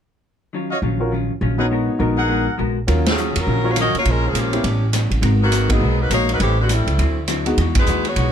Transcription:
0.53 hollow-body jazz guitar D#3 F#3 C#4 F4
0.71 trumpet section F#4 C#5 D#5 F5
0.82 upright bass A#1, hollow-body jazz guitar D#3 F#3 C#4 F4
1.00 grand piano C#4 F4 F#4 A#4
1.12 hollow-body jazz guitar D#3 F#3 C#4 F4
1.41 upright bass A#1, hollow-body jazz guitar D#3 F#3 C#4 F4
1.58 grand piano B3 D#4 F#4 C#5, trumpet section G#4 A#4 B4 F#5
1.71 hollow-body jazz guitar G#3 B3 F#4 A#4
1.99 upright bass A#1, hollow-body jazz guitar G#3 B3 F#4 A#4, grand piano B3 D#4 F#4 A#4
2.17 trumpet section G#4 A#4 F#5
2.29 hollow-body jazz guitar G#3 B3 F#4 A#4
2.58 upright bass A#1, hollow-body jazz guitar G#3 B3 F#4 A#4
2.87 upright bass D#2, hollow-body jazz guitar D#3 F#3 C#4 F4, grand piano C#4 F4 F#4 A#4, kick, ride
3.06 saxophone section F#3 C#4 F4 G#4, snare, ride
3.17 hollow-body jazz guitar D#3 F#3 C#4 F4, hi-hat pedal
3.36 upright bass E2, saxophone section F#3 C#4 F4 A#4, ride
3.47 upright bass A#1, hollow-body jazz guitar D#3 F#3 C#4 F4, kick
3.64 grand piano C#4 F4 F#4 C#5
3.69 saxophone section A#3 F4 F#4 C#5
3.76 hollow-body jazz guitar D#3 F#3 C#4 F4, saxophone section C#4, cross-stick, hi-hat pedal, ride
3.80 saxophone section F#4 A#4 D#5
3.94 muted upright bass stroke, ride
3.98 saxophone section A#3 F4 F#4 C#5
4.05 upright bass A#1, hollow-body jazz guitar A#2 F3 G#3 C#4, kick, ride
4.09 saxophone section G#3 C#4 F4 A#4
4.27 saxophone section F3 A#3 C#4 G#4
4.33 upright bass A#1, hollow-body jazz guitar A#2 F3 G#3 C#4, hi-hat pedal, ride
4.38 saxophone section F3 A#3 C#4 G4
4.52 grand piano B3 C#4 E4 G4, ride
4.63 upright bass A1, hollow-body jazz guitar A2 G3 B3 C#4, kick, ride
4.93 hollow-body jazz guitar A2 G3 B3 C#4, cross-stick, hi-hat pedal, ride
5.10 upright bass A1, ride
5.21 upright bass G#1, hollow-body jazz guitar G#3 B3 F#4 A#4, kick, ride
5.42 saxophone section D#3 A#3 B3 F#4
5.52 hollow-body jazz guitar G#3 B3 F#4 A#4, hi-hat pedal, ride
5.69 saxophone section F#3 B3 D#4 G#4, grand piano A#3 B3 D#4 F#4, kick, ride
5.81 upright bass B1, hollow-body jazz guitar G#3 B3 F#4 A#4
6.00 saxophone section F#3 A#3 D#4 B4
6.10 upright bass A#1, hollow-body jazz guitar G#3 B3 F#4 A#4, saxophone section A#3 D#4 F#4 C#5, cross-stick, hi-hat pedal, ride
6.29 saxophone section F#3 A#3 D#4 B4, ride
6.39 upright bass A1, hollow-body jazz guitar A2 G3 C4 E4, saxophone section E3 A3 C4 G4, kick, ride
6.61 saxophone section D3 G3 B3 F#4
6.69 hollow-body jazz guitar A2 G3 C4 E4, saxophone section C4 E4, hi-hat pedal, ride
6.73 saxophone section G3 A3
6.87 upright bass C#2, ride
6.98 upright bass D2, hollow-body jazz guitar D3 F#3 C4 E4, kick, ride
7.28 hollow-body jazz guitar D3 F#3 C4 E4, cross-stick, hi-hat pedal, ride
7.46 grand piano G#3 B3 D#4 F#4, ride
7.57 upright bass E2, hollow-body jazz guitar E3 G#3 D#4 F#4, kick, ride
7.75 kick, ride
7.79 saxophone section G#3 D#4 F#4 B4
7.86 upright bass D#2, hollow-body jazz guitar E3 G#3 D#4 F#4, hi-hat pedal
8.05 saxophone section B3 F#4 G#4 C#5, ride
8.16 upright bass B1, hollow-body jazz guitar E3 G#3 D#4 F#4, kick, ride

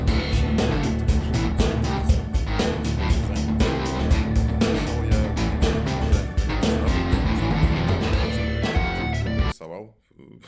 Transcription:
0.07 picked electric bass D1, overdriven electric guitar D2 A2, tonewheel organ A3 D4 F#4, kick, crash, shaker
0.20 picked electric bass D1, overdriven electric guitar D2 A2
0.32 picked electric bass D1, overdriven electric guitar D2 A2, kick, closed hi-hat, shaker
0.45 picked electric bass D1, overdriven electric guitar D2 A2, shaker
0.58 picked electric bass D1, overdriven electric guitar D2 A2, snare, closed hi-hat, shaker
0.70 picked electric bass G1, overdriven electric guitar G2 D3, shaker
0.83 picked electric bass D1, overdriven electric guitar D2 A2, closed hi-hat, shaker
1.08 picked electric bass D1, overdriven electric guitar D2 A2, kick, closed hi-hat, shaker
1.21 picked electric bass D1, overdriven electric guitar D2 A2, shaker
1.33 picked electric bass A1, overdriven electric guitar A2 E3, closed hi-hat, shaker
1.46 picked electric bass D1, overdriven electric guitar D2 A2
1.58 picked electric bass D1, overdriven electric guitar D2 A2, kick, snare, closed hi-hat, shaker
1.71 picked electric bass D1, overdriven electric guitar D2 A2
1.83 picked electric bass C2, overdriven electric guitar C3 G3, closed hi-hat, shaker
1.96 picked electric bass D1, overdriven electric guitar D2 A2, shaker
2.09 kick, closed hi-hat, shaker
2.34 kick, closed hi-hat, shaker
2.46 picked electric bass G#1, overdriven electric guitar G#2 D#3, shaker
2.59 picked electric bass D1, overdriven electric guitar D2 A2, snare, closed hi-hat, shaker
2.72 picked electric bass D1, overdriven electric guitar D2 A2
2.84 picked electric bass D1, overdriven electric guitar D2 A2, closed hi-hat, shaker
2.97 picked electric bass D1, overdriven electric guitar D2 A2
3.09 picked electric bass D1, overdriven electric guitar D2 A2, kick, closed hi-hat, shaker
3.21 picked electric bass D1, overdriven electric guitar D2 A2, shaker
3.33 picked electric bass D1, overdriven electric guitar D2 A2, closed hi-hat, shaker
3.47 picked electric bass D1, overdriven electric guitar D2 A2
3.59 picked electric bass C2, overdriven electric guitar C3 G3 C4, kick, snare, closed hi-hat, shaker
3.85 closed hi-hat, shaker
3.98 picked electric bass D1, overdriven electric guitar D2 A2, snare, shaker
4.10 picked electric bass D1, overdriven electric guitar D2 A2, tonewheel organ A3 D4 F#4 D5, kick, closed hi-hat, shaker
4.23 picked electric bass D1, overdriven electric guitar D2 A2
4.35 picked electric bass D1, overdriven electric guitar D2 A2, kick, closed hi-hat, shaker
4.48 picked electric bass D1, overdriven electric guitar D2 A2, shaker
4.61 picked electric bass D1, overdriven electric guitar D2 A2, snare, closed hi-hat, shaker
4.73 picked electric bass G1, overdriven electric guitar G2 D3, shaker
4.86 picked electric bass D1, overdriven electric guitar D2 A2, closed hi-hat, shaker
5.11 picked electric bass D1, overdriven electric guitar D2 A2, kick, closed hi-hat, shaker
5.24 picked electric bass D1, overdriven electric guitar D2 A2
5.36 picked electric bass A1, overdriven electric guitar A2 E3, closed hi-hat, shaker
5.48 picked electric bass D1, overdriven electric guitar D2 A2
5.61 picked electric bass D1, overdriven electric guitar D2 A2, kick, snare, closed hi-hat, shaker
5.73 picked electric bass D1, overdriven electric guitar D2 A2
5.85 picked electric bass C2, overdriven electric guitar C3 G3, closed hi-hat, shaker
5.98 picked electric bass D1, overdriven electric guitar D2 A2, snare, shaker
6.12 kick, closed hi-hat, shaker
6.37 kick, closed hi-hat, shaker
6.49 picked electric bass G#1, overdriven electric guitar G#2 D#3, shaker
6.61 picked electric bass D1, overdriven electric guitar D2 A2, snare, closed hi-hat, shaker
6.74 picked electric bass D1, overdriven electric guitar D2 A2, shaker
6.87 picked electric bass F1, overdriven electric guitar F2 C3 F3, kick, closed hi-hat, shaker
7.00 shaker
7.12 picked electric bass G1, overdriven electric guitar G2 D3, kick, high tom, shaker
7.25 picked electric bass D1, overdriven electric guitar D2 A2, kick
7.37 picked electric bass A1, overdriven electric guitar A2 E3, shaker
7.50 picked electric bass G1, overdriven electric guitar G2 D3, mid tom, shaker
7.63 picked electric bass D1, overdriven electric guitar D2 A2, kick, mid tom, shaker
7.75 picked electric bass F1, overdriven electric guitar F2 C3 F3, shaker
7.87 floor tom, shaker
8.00 picked electric bass D1, overdriven electric guitar D2 A2, snare, shaker
8.13 picked electric bass D1, overdriven electric guitar D2 A2, lead electric guitar D5, kick, crash
8.25 picked electric bass D1, overdriven electric guitar D2 A2
8.38 picked electric bass D1, overdriven electric guitar D2 A2
8.62 lead electric guitar E5, snare, closed hi-hat
8.75 picked electric bass F1, overdriven electric guitar F2 C3 F3, lead electric guitar F#5, kick
9.01 picked electric bass D1, overdriven electric guitar D2 A2
9.13 lead electric guitar E5, closed hi-hat
9.26 picked electric bass D1, overdriven electric guitar D2 A2, lead electric guitar D5
9.38 picked electric bass G1, overdriven electric guitar G2 D3, kick

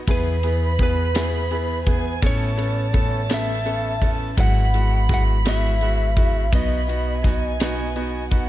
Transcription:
0.07 upright bass E2, steel-string acoustic guitar E3 B3 E4 G#4, grand piano B3 E4 G#4, violin section B5, kick, ride
0.11 lead electric guitar B4
0.43 grand piano B3 E4 G#4, ride
0.78 steel-string acoustic guitar E3 B3 E4 G#4, grand piano B3 E4 G#4, kick, ride
0.83 lead electric guitar B4
1.14 steel-string acoustic guitar E3 B3 E4 G#4, grand piano B3 E4 G#4, snare, ride
1.51 grand piano B3 E4 G#4, ride
1.86 grand piano B3 E4 G#4, steel-string acoustic guitar B3 E4 G#4, violin section G#5, kick, ride
2.22 upright bass A1, steel-string acoustic guitar A3 C#4 E4 B4, grand piano B3 C#4 A4, violin section A5, kick, ride
2.26 lead electric guitar C#5
2.57 grand piano B3 C#4 A4, ride
2.93 steel-string acoustic guitar A3 C#4 E4 B4, grand piano B3 C#4 A4, kick, ride
3.29 steel-string acoustic guitar A3 C#4 E4 B4, grand piano B3 C#4 A4, snare, ride
3.34 lead electric guitar E5
3.65 grand piano B3 C#4 A4, ride
4.01 grand piano B3 C#4 A4, steel-string acoustic guitar C#4 E4 B4, kick, ride
4.37 upright bass G#1, steel-string acoustic guitar G#2 E3 F#3 B3 E4 B4, grand piano G#3 E4 F#4, lead electric guitar F#5, violin section B5, kick, ride
4.74 grand piano G#3 E4 F#4, ride
5.08 steel-string acoustic guitar F#3 B3 E4 B4, grand piano G#3 E4 F#4, kick, snare, ride
5.14 lead electric guitar F#5
5.45 steel-string acoustic guitar G#2 E3 F#3 B3 E4 B4, grand piano G#3 E4 F#4, lead electric guitar E5, snare, ride
5.81 grand piano G#3 E4 F#4, ride
6.16 steel-string acoustic guitar F#3 B3 E4 B4, grand piano G#3 E4 F#4, kick, ride
6.51 upright bass B1, steel-string acoustic guitar B2 F#3 B3 D#4 B4, grand piano B3 D#4 F#4, violin section B5, kick, ride
6.55 lead electric guitar D#5
6.88 grand piano B3 D#4 F#4, ride
7.23 steel-string acoustic guitar F#3 B3 D#4 B4, grand piano B3 D#4 F#4, violin section G#5, kick, snare, ride
7.59 steel-string acoustic guitar B2 F#3 B3 D#4 B4, grand piano B3 D#4 F#4, snare, ride
7.96 grand piano B3 D#4 F#4, ride
8.31 grand piano B3 D#4 F#4, steel-string acoustic guitar B3 D#4 B4, violin section F#5, kick, ride

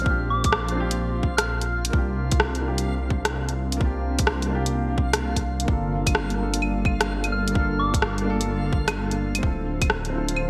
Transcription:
Already playing: detuned saw bass A#1, upright piano C4 D4 F4 G4, synth texture F4, synth bell F6
0.02 upright piano C4 D4
0.06 upright piano F4, kick
0.10 upright piano G4
0.30 synth bell D6
0.44 synth bell D6, kick, closed hi-hat
0.52 cross-stick
0.68 upright piano C4, closed hi-hat
0.75 upright piano D4 F4
0.80 upright piano G4
0.91 closed hi-hat
1.23 kick
1.37 synth bell F6, cross-stick, closed hi-hat
1.61 closed hi-hat
1.85 closed hi-hat
1.90 detuned saw bass C2, upright piano A#3 D4, kick
1.94 ambient pad C3, upright piano F4 G4
2.29 ambient pad C4, kick, closed hi-hat
2.40 ambient pad D4, cross-stick
2.55 closed hi-hat
2.59 upright piano A#3 D4, ambient pad A#3
2.65 upright piano F4 G4
2.72 ambient pad F5
2.78 closed hi-hat
3.10 kick
3.25 cross-stick, closed hi-hat
3.49 closed hi-hat
3.72 closed hi-hat
3.77 upright piano A#3 D4, kick
3.82 upright piano F4 G4
4.19 kick, closed hi-hat
4.27 cross-stick
4.42 closed hi-hat
4.47 upright piano A#3 D4
4.52 upright piano F4 G4
4.66 closed hi-hat
4.98 kick
5.13 cross-stick, closed hi-hat
5.36 kick, closed hi-hat
5.60 closed hi-hat
5.65 detuned saw bass G1, upright piano A#3 D4, kick
5.69 ambient pad G3, upright piano F4 A4
6.07 kick, closed hi-hat, claves
6.15 ambient pad A4, cross-stick
6.30 closed hi-hat
6.35 upright piano A#3 D4
6.40 upright piano F4 A4
6.54 closed hi-hat
6.62 claves
6.85 kick, claves
7.01 cross-stick, closed hi-hat
7.24 closed hi-hat, claves
7.32 synth bell F6
7.48 closed hi-hat
7.52 upright piano A#3 D4, kick
7.57 upright piano F4 A4
7.79 synth bell D6
7.94 kick, closed hi-hat
8.02 cross-stick
8.18 closed hi-hat
8.22 upright piano A#3 D4
8.27 upright piano F4 A4
8.41 closed hi-hat
8.73 kick
8.88 cross-stick, closed hi-hat, claves
9.11 closed hi-hat
9.35 upright piano C4, closed hi-hat, claves
9.41 detuned saw bass D1, ambient pad D3, upright piano E4 F4, kick
9.47 upright piano A4
9.60 ambient pad F3
9.74 ambient pad C5
9.82 kick, closed hi-hat, claves
9.90 cross-stick
10.05 closed hi-hat
10.10 upright piano C4 E4
10.15 upright piano F4 A4
10.28 closed hi-hat
10.34 ambient pad E5, claves

